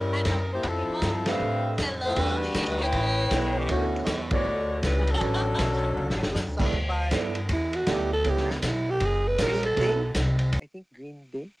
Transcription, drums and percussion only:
0.25 kick, snare, hi-hat pedal, ride
0.63 kick, ride
1.02 kick, snare, hi-hat pedal, ride
1.26 snare, ride
1.78 kick, snare, hi-hat pedal, ride
2.16 kick, ride
2.55 kick, snare, hi-hat pedal, ride
2.92 kick, ride
3.31 kick, snare, hi-hat pedal, ride
3.69 kick, ride
4.06 kick, snare, hi-hat pedal, ride
4.31 kick, ride
4.83 kick, snare, hi-hat pedal, ride
5.07 ride
5.21 kick, ride
5.59 kick, snare, hi-hat pedal, ride
6.10 snare
6.23 snare
6.35 snare, hi-hat pedal
6.59 kick, crash
6.73 kick
7.11 kick, snare, hi-hat pedal, ride
7.35 ride
7.49 kick, ride
7.73 ride
7.87 kick, snare, hi-hat pedal, ride
8.24 kick, ride
8.37 snare
8.51 snare
8.62 kick, snare, hi-hat pedal, ride
9.00 kick, ride
9.38 kick, snare, hi-hat pedal, ride
9.63 ride
9.77 kick, ride
10.15 kick, snare, hi-hat pedal, ride
10.39 ride
10.53 kick, ride

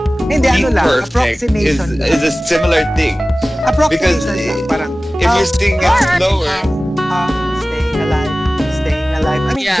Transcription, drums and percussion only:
0.06 kick
0.19 closed hi-hat
0.38 kick
0.51 kick, closed hi-hat
0.71 kick
0.84 snare, closed hi-hat
1.15 kick, closed hi-hat
1.48 kick, closed hi-hat
1.68 closed hi-hat
1.81 closed hi-hat
2.13 snare, closed hi-hat
2.45 closed hi-hat
2.64 kick
2.77 closed hi-hat
2.96 kick
3.09 closed hi-hat
3.29 kick
3.42 snare, closed hi-hat
3.73 kick, closed hi-hat
4.06 kick, closed hi-hat
4.26 closed hi-hat
4.38 closed hi-hat
4.57 closed hi-hat
4.70 snare, closed hi-hat
5.03 snare, closed hi-hat
5.22 kick
5.35 closed hi-hat
5.54 kick
5.67 kick, closed hi-hat
5.87 kick
5.99 snare, closed hi-hat
6.31 kick, open hi-hat
6.64 kick, closed hi-hat
6.97 closed hi-hat
7.28 snare, closed hi-hat
7.61 closed hi-hat
7.80 kick, closed hi-hat
7.93 closed hi-hat
8.12 kick
8.25 closed hi-hat
8.46 kick
8.58 snare, closed hi-hat
8.90 kick, closed hi-hat
9.22 kick, closed hi-hat

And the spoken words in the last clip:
Hindi, ano Beat lang, perfect approximation is, lang. is a similar thing. approximation because, lang. Parang, If you sing it Or- or- slower, ha, ha, staying alive, staying alive. I mean, Yeah.